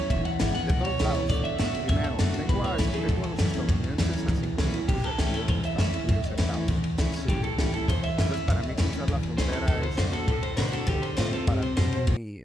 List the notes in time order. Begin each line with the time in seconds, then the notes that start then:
Already playing: C#4
0.10 E1 E2 B2 E5, kick, ride
0.25 F#5, muted upright bass stroke, ride
0.39 G#1 E2 C#3 E3 G#3 B3 E4, snare, ride
0.54 B3 E4 F#5, ride
0.69 B1 E2 B2, kick, ride
0.84 C#5, muted upright bass stroke, ride
0.99 C#2 E2 C#3 E3 G#3 B3 E4, snare, ride
1.14 B3 E4, muted upright bass stroke, ride
1.29 D2 D3 A3 D5, kick, ride
1.44 E5, ride
1.58 A2 D3 A3 B3 D4 F#4, snare, ride
1.74 D4 F#4, muted upright bass stroke, ride
1.88 F#2 A2 D3 A3 E5, kick, ride
2.03 A4, muted upright bass stroke, ride
2.19 F#2 D3 A3 B3 D4 F#4, snare, ride
2.34 D4 F#4, muted upright bass stroke, ride
2.49 A1 A2 E3 B4, kick, ride
2.64 C#5, muted upright bass stroke, ride
2.78 C#2 A2 E3 F#3 A3 C#4 E4 B4, snare, ride
2.94 A4, muted upright bass stroke, ride
3.09 E2 A2 E3, kick, ride
3.24 muted upright bass stroke, ride
3.39 F#2 A2 E3 F#3 A3 C#4 E4, snare, ride
3.54 C#4 E4, muted upright bass stroke, ride
3.68 F#2 A2 E3, kick, ride
3.84 muted upright bass stroke, ride
3.98 E2 A2 E3 F#3 A3 C#4 E4, snare, ride
4.13 C#4 E4, muted upright bass stroke, ride
4.28 D2 E2 A2 E3, kick, ride
4.43 ride
4.58 C#2 A2 E3 F#3 A3 C#4 E4, snare, ride
4.74 C#4 E4, ride
4.88 A1 A2 G4, kick, crash
5.04 A4, muted upright bass stroke, ride
5.18 C#2 E3 A3 C#4 E4 G4, snare, ride
5.34 C#4 E4 A4, muted upright bass stroke, ride
5.48 E2 C5, kick, ride
5.64 E5, muted upright bass stroke, ride
5.78 F#2 E3 A3 C#4 E4 E5, snare, ride
5.93 C#4 E4, muted upright bass stroke, ride
6.09 F#2 A2, kick, ride
6.23 muted upright bass stroke, ride
6.38 E2 E3 A3 C#4 E4, snare, ride
6.53 muted upright bass stroke, ride
6.68 D2 E2, kick, ride
6.84 muted upright bass stroke, ride
6.98 C#2 E3 A3 C#4 E4, snare, ride
7.14 C#4 E4, ride
7.28 A1 A2 G4, kick, ride
7.43 A4, muted upright bass stroke, ride
7.58 C#2 E3 A3 C#4 E4 G4, snare, ride
7.74 C#4 E4 A4, ride
7.88 E2 C5, kick, ride
8.03 E5, muted upright bass stroke, ride
8.18 F#2 E3 A3 C#4 E4 E5, snare, ride
8.34 C#4 E4, muted upright bass stroke, ride
8.48 F#2 A2, kick, ride
8.63 muted upright bass stroke, ride
8.77 E2 E3 A3 C#4 E4, snare, ride
8.93 C#4 E4, muted upright bass stroke, ride
9.08 D2 E2, kick, ride
9.23 muted upright bass stroke, ride
9.37 C#2 E3 A3 C#4 E4 C5, snare, ride
9.52 C#4 E4 A4, muted upright bass stroke, ride
9.67 D2 D3 A4, kick, ride
9.82 C5, muted upright bass stroke, ride
9.97 F#2 D3 A3 D4 F#4 C5, snare, ride
10.12 D4 F#4 A4, muted upright bass stroke, ride
10.27 A2 A4, kick, ride
10.43 C5, muted upright bass stroke, ride
10.57 B2 D3 A3 D4 F#4 C5, snare, ride
10.72 D4 F#4 A4, muted upright bass stroke, ride
10.87 D2 D3 G4, kick, ride
11.02 C5, ride
11.17 A2 D3 A3 C4 F4 C5, snare, ride
11.31 C4 F4 A4, muted upright bass stroke, ride
11.47 G2 C3 G4, kick, ride
11.62 C5, muted upright bass stroke, ride
11.77 F2 B2 C5, snare, ride
11.92 muted upright bass stroke, ride
12.07 A1 A2 E3, kick, ride